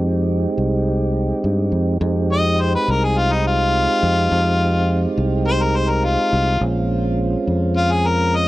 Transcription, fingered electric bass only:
0, 0, Header, 1, 2, 480
1, 0, Start_track
1, 0, Key_signature, -4, "minor"
1, 0, Tempo, 574878
1, 1681, Time_signature, 4, 2, 24, 8
1, 7080, End_track
2, 0, Start_track
2, 0, Title_t, "Fingered electric bass"
2, 0, Program_c, 0, 33
2, 0, Note_on_c, 0, 41, 98
2, 377, Note_off_c, 0, 41, 0
2, 481, Note_on_c, 0, 36, 74
2, 1097, Note_off_c, 0, 36, 0
2, 1202, Note_on_c, 0, 43, 74
2, 1417, Note_off_c, 0, 43, 0
2, 1435, Note_on_c, 0, 41, 67
2, 1654, Note_off_c, 0, 41, 0
2, 1677, Note_on_c, 0, 41, 107
2, 2295, Note_off_c, 0, 41, 0
2, 2405, Note_on_c, 0, 36, 80
2, 3224, Note_off_c, 0, 36, 0
2, 3363, Note_on_c, 0, 41, 89
2, 3567, Note_off_c, 0, 41, 0
2, 3603, Note_on_c, 0, 41, 106
2, 4218, Note_off_c, 0, 41, 0
2, 4321, Note_on_c, 0, 36, 85
2, 5142, Note_off_c, 0, 36, 0
2, 5282, Note_on_c, 0, 36, 85
2, 5487, Note_off_c, 0, 36, 0
2, 5520, Note_on_c, 0, 34, 93
2, 6136, Note_off_c, 0, 34, 0
2, 6241, Note_on_c, 0, 41, 75
2, 7062, Note_off_c, 0, 41, 0
2, 7080, End_track
0, 0, End_of_file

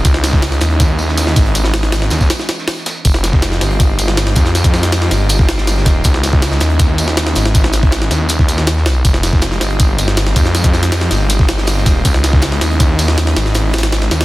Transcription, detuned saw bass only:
0, 0, Header, 1, 2, 480
1, 0, Start_track
1, 0, Tempo, 375000
1, 63, Time_signature, 4, 2, 24, 8
1, 18230, End_track
2, 0, Start_track
2, 0, Title_t, "Detuned saw bass"
2, 0, Program_c, 0, 39
2, 63, Note_on_c, 0, 37, 103
2, 764, Note_off_c, 0, 37, 0
2, 783, Note_on_c, 0, 39, 97
2, 1724, Note_off_c, 0, 39, 0
2, 1745, Note_on_c, 0, 32, 95
2, 2685, Note_off_c, 0, 32, 0
2, 2705, Note_on_c, 0, 39, 95
2, 2944, Note_off_c, 0, 39, 0
2, 3903, Note_on_c, 0, 29, 102
2, 4604, Note_off_c, 0, 29, 0
2, 4625, Note_on_c, 0, 31, 98
2, 5565, Note_off_c, 0, 31, 0
2, 5583, Note_on_c, 0, 41, 99
2, 6524, Note_off_c, 0, 41, 0
2, 6545, Note_on_c, 0, 31, 96
2, 7500, Note_on_c, 0, 27, 105
2, 7520, Note_off_c, 0, 31, 0
2, 7718, Note_off_c, 0, 27, 0
2, 7742, Note_on_c, 0, 37, 105
2, 8443, Note_off_c, 0, 37, 0
2, 8462, Note_on_c, 0, 39, 99
2, 9403, Note_off_c, 0, 39, 0
2, 9424, Note_on_c, 0, 32, 98
2, 10364, Note_off_c, 0, 32, 0
2, 10380, Note_on_c, 0, 39, 100
2, 11338, Note_on_c, 0, 35, 108
2, 11357, Note_off_c, 0, 39, 0
2, 11557, Note_off_c, 0, 35, 0
2, 11580, Note_on_c, 0, 29, 104
2, 12282, Note_off_c, 0, 29, 0
2, 12303, Note_on_c, 0, 31, 93
2, 13244, Note_off_c, 0, 31, 0
2, 13262, Note_on_c, 0, 41, 96
2, 14203, Note_off_c, 0, 41, 0
2, 14225, Note_on_c, 0, 31, 98
2, 15184, Note_on_c, 0, 27, 101
2, 15203, Note_off_c, 0, 31, 0
2, 15399, Note_off_c, 0, 27, 0
2, 15422, Note_on_c, 0, 37, 107
2, 16123, Note_off_c, 0, 37, 0
2, 16146, Note_on_c, 0, 39, 97
2, 17085, Note_off_c, 0, 39, 0
2, 17110, Note_on_c, 0, 32, 93
2, 18047, Note_off_c, 0, 32, 0
2, 18066, Note_on_c, 0, 39, 96
2, 18230, Note_off_c, 0, 39, 0
2, 18230, End_track
0, 0, End_of_file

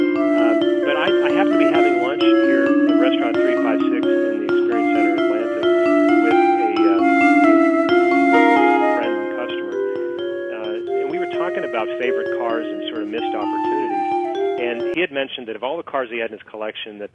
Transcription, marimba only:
0, 0, Header, 1, 2, 480
1, 0, Start_track
1, 0, Tempo, 454890
1, 1136, Time_signature, 5, 3, 24, 8
1, 8564, Tempo, 461894
1, 15656, End_track
2, 0, Start_track
2, 0, Title_t, "Marimba"
2, 0, Program_c, 0, 12
2, 166, Note_on_c, 0, 62, 62
2, 310, Note_off_c, 0, 62, 0
2, 404, Note_on_c, 0, 64, 69
2, 550, Note_off_c, 0, 64, 0
2, 650, Note_on_c, 0, 65, 75
2, 938, Note_off_c, 0, 65, 0
2, 1134, Note_on_c, 0, 65, 84
2, 1277, Note_off_c, 0, 65, 0
2, 1372, Note_on_c, 0, 62, 64
2, 1516, Note_off_c, 0, 62, 0
2, 1613, Note_on_c, 0, 64, 66
2, 1756, Note_off_c, 0, 64, 0
2, 1848, Note_on_c, 0, 65, 84
2, 2133, Note_off_c, 0, 65, 0
2, 2330, Note_on_c, 0, 64, 92
2, 2473, Note_off_c, 0, 64, 0
2, 2570, Note_on_c, 0, 61, 59
2, 2712, Note_off_c, 0, 61, 0
2, 2812, Note_on_c, 0, 62, 77
2, 2954, Note_off_c, 0, 62, 0
2, 3049, Note_on_c, 0, 64, 78
2, 3334, Note_off_c, 0, 64, 0
2, 3530, Note_on_c, 0, 65, 83
2, 3672, Note_off_c, 0, 65, 0
2, 3771, Note_on_c, 0, 61, 60
2, 3914, Note_off_c, 0, 61, 0
2, 4014, Note_on_c, 0, 63, 69
2, 4157, Note_off_c, 0, 63, 0
2, 4253, Note_on_c, 0, 65, 78
2, 4540, Note_off_c, 0, 65, 0
2, 4738, Note_on_c, 0, 65, 78
2, 4880, Note_off_c, 0, 65, 0
2, 4983, Note_on_c, 0, 62, 62
2, 5124, Note_off_c, 0, 62, 0
2, 5227, Note_on_c, 0, 64, 69
2, 5367, Note_off_c, 0, 64, 0
2, 5466, Note_on_c, 0, 65, 73
2, 5748, Note_off_c, 0, 65, 0
2, 5944, Note_on_c, 0, 65, 87
2, 6084, Note_off_c, 0, 65, 0
2, 6182, Note_on_c, 0, 62, 69
2, 6322, Note_off_c, 0, 62, 0
2, 6423, Note_on_c, 0, 64, 73
2, 6563, Note_off_c, 0, 64, 0
2, 6657, Note_on_c, 0, 65, 81
2, 6939, Note_off_c, 0, 65, 0
2, 7141, Note_on_c, 0, 64, 89
2, 7279, Note_off_c, 0, 64, 0
2, 7374, Note_on_c, 0, 61, 69
2, 7513, Note_off_c, 0, 61, 0
2, 7607, Note_on_c, 0, 62, 72
2, 7748, Note_off_c, 0, 62, 0
2, 7848, Note_on_c, 0, 64, 86
2, 8131, Note_off_c, 0, 64, 0
2, 8325, Note_on_c, 0, 65, 95
2, 8467, Note_off_c, 0, 65, 0
2, 8562, Note_on_c, 0, 61, 67
2, 8704, Note_off_c, 0, 61, 0
2, 8801, Note_on_c, 0, 63, 75
2, 8943, Note_off_c, 0, 63, 0
2, 9031, Note_on_c, 0, 65, 76
2, 9321, Note_off_c, 0, 65, 0
2, 9516, Note_on_c, 0, 65, 60
2, 9805, Note_off_c, 0, 65, 0
2, 10002, Note_on_c, 0, 65, 48
2, 10146, Note_off_c, 0, 65, 0
2, 10233, Note_on_c, 0, 67, 54
2, 10380, Note_off_c, 0, 67, 0
2, 10476, Note_on_c, 0, 65, 53
2, 10620, Note_off_c, 0, 65, 0
2, 10717, Note_on_c, 0, 65, 55
2, 11002, Note_off_c, 0, 65, 0
2, 11190, Note_on_c, 0, 65, 52
2, 11334, Note_off_c, 0, 65, 0
2, 11428, Note_on_c, 0, 67, 56
2, 11572, Note_off_c, 0, 67, 0
2, 11669, Note_on_c, 0, 65, 51
2, 11812, Note_off_c, 0, 65, 0
2, 11906, Note_on_c, 0, 65, 62
2, 12192, Note_off_c, 0, 65, 0
2, 12387, Note_on_c, 0, 65, 48
2, 12531, Note_off_c, 0, 65, 0
2, 12629, Note_on_c, 0, 67, 60
2, 12773, Note_off_c, 0, 67, 0
2, 12874, Note_on_c, 0, 65, 55
2, 13016, Note_off_c, 0, 65, 0
2, 13116, Note_on_c, 0, 63, 60
2, 13401, Note_off_c, 0, 63, 0
2, 13594, Note_on_c, 0, 63, 52
2, 13738, Note_off_c, 0, 63, 0
2, 13830, Note_on_c, 0, 65, 52
2, 13976, Note_off_c, 0, 65, 0
2, 14073, Note_on_c, 0, 63, 53
2, 14219, Note_off_c, 0, 63, 0
2, 14313, Note_on_c, 0, 65, 62
2, 14602, Note_off_c, 0, 65, 0
2, 14799, Note_on_c, 0, 65, 51
2, 14943, Note_off_c, 0, 65, 0
2, 15041, Note_on_c, 0, 67, 59
2, 15184, Note_off_c, 0, 67, 0
2, 15279, Note_on_c, 0, 65, 53
2, 15423, Note_off_c, 0, 65, 0
2, 15513, Note_on_c, 0, 65, 62
2, 15656, Note_off_c, 0, 65, 0
2, 15656, End_track
0, 0, End_of_file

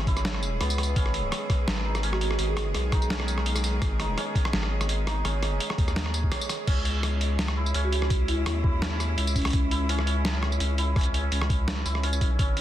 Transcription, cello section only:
0, 0, Header, 1, 2, 480
1, 0, Start_track
1, 0, Key_signature, 4, "minor"
1, 0, Tempo, 357143
1, 1290, Time_signature, 4, 2, 24, 8
1, 16946, End_track
2, 0, Start_track
2, 0, Title_t, "Cello section"
2, 0, Program_c, 0, 48
2, 0, Note_on_c, 0, 52, 73
2, 0, Note_on_c, 0, 56, 79
2, 0, Note_on_c, 0, 61, 96
2, 0, Note_on_c, 0, 68, 77
2, 1291, Note_off_c, 0, 52, 0
2, 1301, Note_on_c, 0, 51, 84
2, 1658, Note_on_c, 0, 59, 73
2, 2878, Note_off_c, 0, 61, 0
2, 8971, Note_on_c, 0, 64, 92
2, 8976, Note_off_c, 0, 51, 0
2, 9494, Note_on_c, 0, 61, 80
2, 10561, Note_off_c, 0, 59, 0
2, 16651, Note_off_c, 0, 64, 0
2, 16652, Note_off_c, 0, 56, 0
2, 16653, Note_off_c, 0, 68, 0
2, 16653, Note_on_c, 0, 51, 86
2, 16895, Note_on_c, 0, 56, 77
2, 16946, Note_off_c, 0, 51, 0
2, 16946, Note_off_c, 0, 56, 0
2, 16946, Note_off_c, 0, 61, 0
2, 16946, End_track
0, 0, End_of_file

